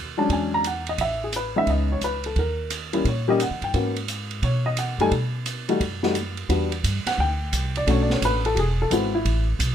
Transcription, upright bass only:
Already playing: D#2
0.29 E2
0.98 A1
1.67 C#2
2.01 C#2
2.36 D#2
3.05 A#2
3.51 C#3
3.62 G2
3.74 G#2
4.42 B2
4.98 F#2
5.11 B2
5.80 F#2
6.49 E2
6.84 G2
7.05 muted upright bass stroke
7.18 D2
7.53 C2
7.87 B1
8.22 A1
8.56 E1
8.90 G#1
9.25 A1
9.59 B1

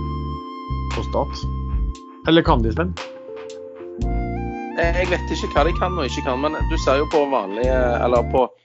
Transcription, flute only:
Already playing: C6
4.02 F5
4.37 G5
4.71 A5
5.06 A#5
5.40 C6
5.74 D6
6.09 A5
6.44 A#5
6.78 C6
7.13 A#5
7.43 G#5 A5
7.81 G5
8.16 F5

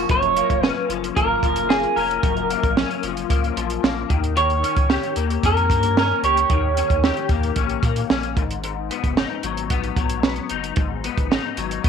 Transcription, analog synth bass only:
0.09 F#1
0.50 F1
0.89 F#1
1.17 G#1
1.43 F#1
1.97 F1
2.23 F#1
2.63 A#1
3.03 F#1
3.30 C#2
3.57 A#1
3.83 A#1
4.10 D#2
4.77 C#2
5.16 D#2
5.43 F2
5.70 G2
6.23 C#2
6.50 D#2
6.90 D#2
7.29 D#2
7.57 A#1
7.83 A#2
8.10 A#1
8.37 G#1
9.04 F#1
9.44 G#1
9.70 A#1
9.97 B1
10.51 F#1
10.77 G#1
11.18 G#1
11.57 G#1
11.84 D#2

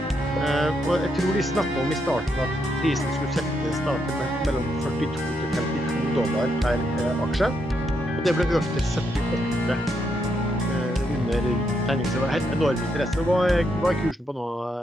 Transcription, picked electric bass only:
0.10 C#2
2.27 C#2
4.45 D#2
6.62 D#2
8.79 A#1
9.15 A#1
9.51 A#1
9.88 A#1
10.24 A#1
10.96 A#1
11.32 C#2
11.67 A#1
12.04 A#1
12.39 G#1
12.76 A#1
13.13 G#1
13.49 G#1
13.84 G#1

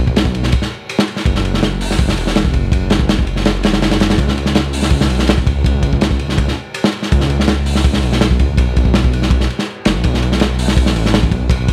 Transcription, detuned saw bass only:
Already playing: B1
1.25 F#1
2.18 E1
2.54 F#1
2.72 F#1
3.64 E1
3.73 F#1
4.18 C#2
5.10 B1
5.47 C#2
5.64 C#2
7.12 C#2
8.03 B1
8.40 C#2
8.57 B1
9.86 F#1
9.95 B1
10.05 B1
10.95 A1
11.32 B1
11.50 B1

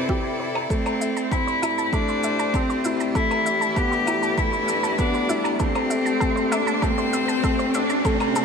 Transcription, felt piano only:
Already playing: G3 C4 E4 G4
0.09 G4
0.70 A3
1.32 C4
1.63 E4
1.93 A3
2.54 C4
2.85 E4
3.15 A3
3.77 B3
4.07 E4
4.38 A3
4.99 B3
5.30 E4
5.60 A3
6.21 A3
6.83 A3
7.44 A3
8.06 A3
8.36 A3

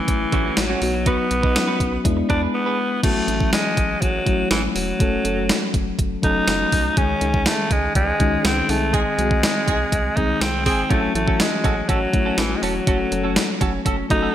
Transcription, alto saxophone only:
Already playing: E3
0.58 F#3
1.07 B3
2.30 D4
2.54 B3
3.03 A3
3.53 G#3
4.02 F#3
4.51 E3
4.75 F#3
6.24 D#4
6.98 C#4
7.47 A3
7.72 G#3
7.96 G#3
8.46 C4
8.70 A3
8.94 G#3
10.17 D#4
10.41 C4
10.66 C4
10.90 A3
11.15 A3
11.40 G#3
11.82 G#3
11.89 F#3
12.39 E3
12.57 G#3
12.63 F#3
14.11 D#4

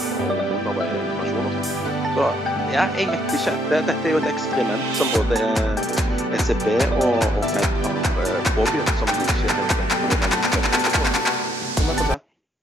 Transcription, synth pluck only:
0.30 D5
0.39 D5
0.51 D5
0.81 E5
2.05 A5
2.46 G5
3.08 E5
3.29 G5
4.23 A5
4.53 G5
5.36 A5
5.77 G5
6.92 D5
7.01 D5
7.12 D5
7.42 E5
8.67 A5
9.08 G5
9.49 A5
9.91 G5
10.32 A5
10.74 A5
10.94 A5
11.15 A5
11.98 A5

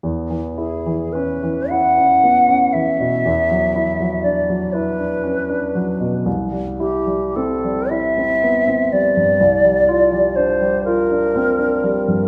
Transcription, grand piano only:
0.03 E2
0.30 E3
0.58 E4
0.86 E3
1.15 C#4
1.43 E3
1.71 E4
1.98 C#4
2.24 B3
2.49 C#4
2.75 E3
3.00 B2
3.26 E2
3.51 F#3
3.75 E4
4.00 F#3
4.25 D4
4.49 F#3
4.75 E4
4.98 D4
5.24 C#4
5.49 D4
5.75 F#3
6.00 B2
6.26 C2
6.52 G3
6.80 E4
7.07 G3
7.36 C4
7.64 G3
7.91 E4
8.18 C4
8.43 B3
8.67 C4
8.93 G3
9.17 G2
9.40 C2
9.65 G3
9.88 F4
10.12 G3
10.37 D4
10.61 G3
10.87 F4
11.10 D4
11.35 C4
11.59 D4
11.84 G3
12.08 G2

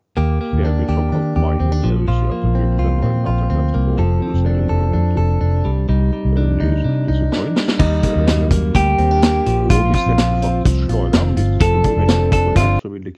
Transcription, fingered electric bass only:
0.17 D#2
0.53 D#2
0.89 D#2
1.12 D#3
1.36 D#2
1.60 D#2
1.84 A#1
2.08 A#1
2.44 A#1
2.80 C2
3.03 A#2
3.27 A#1
3.51 D2
3.75 C2
3.98 F1
4.34 F1
4.70 F1
4.94 F2
5.17 F1
5.41 F1
5.65 C2
5.89 C2
6.25 C2
6.61 D2
6.85 C3
7.09 C2
7.80 D#2
8.16 D#2
8.75 D2
8.99 D#2
9.47 A#1
9.70 A#1
10.06 A#1
10.65 C2
10.89 A#1
11.13 F1
11.37 G1
11.61 F1
11.97 F1
12.56 G1

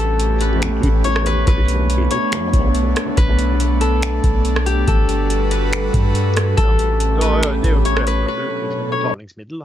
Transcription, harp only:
Already playing: G4 A4 B4
0.41 B4
1.04 C#5
1.26 B4
1.48 B4
2.11 C#5
3.17 B4
3.81 A4
4.66 G4
4.88 A4
5.51 B4
6.57 A4
7.22 B4
7.85 C#5
8.07 B4
8.28 B4
8.92 C#5

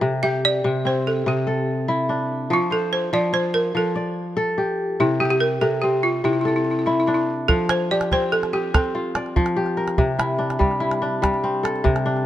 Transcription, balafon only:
0.23 E5
0.45 D5
0.87 C5
1.07 A4
1.28 G4
2.53 F4
2.72 A4
2.93 C5
3.14 D5
3.34 C5
3.54 A#4
3.77 A4
5.00 E4
5.20 G4
5.25 G4
5.30 G4
5.40 A#4
5.61 A4
5.82 G4
6.03 F4
6.25 E4
6.33 E4
6.41 E4
6.48 E4
6.56 E4
6.65 E4
6.71 E4
6.79 E4
6.86 E4
6.93 E4
7.00 E4
7.07 E4
7.14 E4
7.48 A4
7.70 C5
7.91 D5
8.13 C5
8.32 A4
8.53 G4
8.75 A4

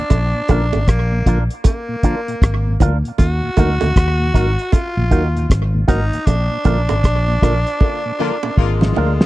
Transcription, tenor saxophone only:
Already playing: D4
0.88 A#3
1.67 A#3
3.19 F#4
4.73 F4
5.88 D#4
6.26 D4
8.59 G#3

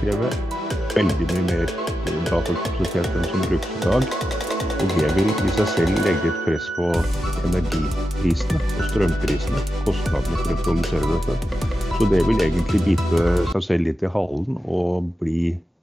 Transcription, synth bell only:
0.51 B5
0.71 F#6
0.81 F#6
1.00 C#6
1.49 F#6
1.58 F#6
1.78 C#6
2.26 F#6
2.36 F#6
2.55 C#6
3.04 F#6
3.14 F#6
3.33 C#6
3.82 F#6
3.92 F#6
4.11 C#6
4.21 F#6
4.31 F#6
4.50 C#6
4.60 F#6
4.70 F#6
4.89 C#6
4.99 F#6
5.09 F#6
5.28 C#6
5.38 F#6
5.48 F#6
5.58 F#6
5.67 F#6
5.77 F#6
5.87 F#6
5.96 F#6
6.06 F#6
6.16 F#6
6.26 F#6
6.35 F#6
6.45 F#6
6.55 F#6
6.65 F#6
6.75 F#6
6.85 F#6
6.94 F#6
7.04 F#6
7.23 D6
7.72 E6
7.82 E6
8.50 A6
8.79 F#6
10.06 F#6
10.16 F#6
10.35 D6
10.64 D6
11.03 B5
11.13 B5
11.91 B5
12.01 B5
12.20 B5
12.30 B5
12.98 B5
13.17 F#6
13.27 F#6
13.47 C#6

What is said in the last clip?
kreve veldig mye mer datakapasitet enn som brukes i dag. Og det vil i seg selv legge et press på energiprisene, på strømprisene, kostnadene for å produsere dette. Så det vil egentlig bite seg selv litt i halen og bli